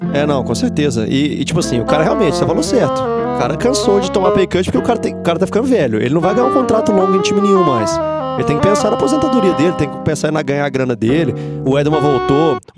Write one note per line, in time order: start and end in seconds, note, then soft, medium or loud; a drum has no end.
0.01 1.57 F2 medium
0.01 3.18 F3 soft
0.05 1.60 A3 soft
0.05 1.61 C4 medium
0.12 1.63 E4 soft
1.60 2.62 C2 medium
1.60 3.18 A3 soft
1.60 3.19 C4 soft
1.64 3.18 E4 soft
1.88 2.08 C4 medium
2.07 2.31 A3 medium
2.29 2.49 F3 medium
2.47 2.68 E3 medium
2.65 2.90 E2 medium
2.65 2.85 G3 medium
2.84 3.07 C4 medium
2.90 3.16 D2 medium
3.05 3.27 A#3 medium
3.17 4.47 C#2 medium
3.17 4.76 G#3 medium
3.17 4.76 B3 medium
3.17 4.76 E4 medium
3.25 3.46 B3 medium
3.44 3.62 D#3 medium
3.61 3.85 G#3 medium
3.84 4.05 B3 medium
4.04 4.24 C#4 medium
4.25 4.41 G#3 medium
4.50 4.74 F2 medium
4.75 5.77 F#2 medium
4.75 6.31 F#3 medium
4.75 6.34 A#3 soft
4.75 6.34 E4 medium
4.75 6.35 G#4 medium
5.81 6.06 G#2 medium
6.08 6.32 D#2 medium
6.22 6.42 F#4 medium
6.32 7.63 G#2 medium
6.32 9.48 G3 soft
6.37 9.51 C4 medium
6.37 6.63 G4 medium
6.42 9.52 D4 medium
6.62 6.80 A#3 medium
6.79 7.02 D#4 medium
7.01 7.20 G4 medium
7.19 7.41 G#4 medium
7.39 7.58 G4 medium
7.56 7.81 F4 medium
7.67 7.90 G2 medium
7.79 8.02 E4 medium
7.91 9.45 D#2 medium
8.01 8.22 D#4 medium
8.20 8.40 C4 medium
8.39 8.62 A#3 medium
8.60 8.81 D4 medium
8.80 10.33 C4 medium
9.50 10.78 A1 medium
9.50 11.08 G3 soft
9.50 11.08 C4 soft
9.50 11.08 D#4 medium
10.83 muted upright bass stroke soft
11.07 12.08 D2 medium
11.07 12.59 D3 soft
11.07 12.59 A#3 medium
11.07 12.59 C4 medium
11.07 12.59 F#4 medium
11.93 12.59 F#4 medium
12.12 12.36 C2 medium
12.38 12.59 A1 medium